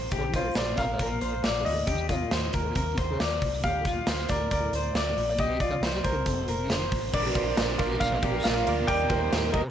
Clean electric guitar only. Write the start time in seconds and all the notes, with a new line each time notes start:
0.12 G4
0.35 F4
0.56 C5
0.78 A#4
1.01 A#4
1.22 C5
1.44 D5
1.87 G4
2.09 F4
2.31 C5
2.54 A#4
2.76 A#4
2.98 C5
3.21 D5
3.65 G4
3.87 F4
4.09 C5
4.31 A#4
4.52 A#4
4.75 C5
4.96 D5
5.39 G4
5.61 F4
5.84 C5
6.05 A#4
6.26 A4
6.49 A#4
6.72 C5
7.14 D5
7.35 C5
7.79 A#4
8.23 G4
8.45 F4
8.87 D5
9.09 C5
9.53 A#4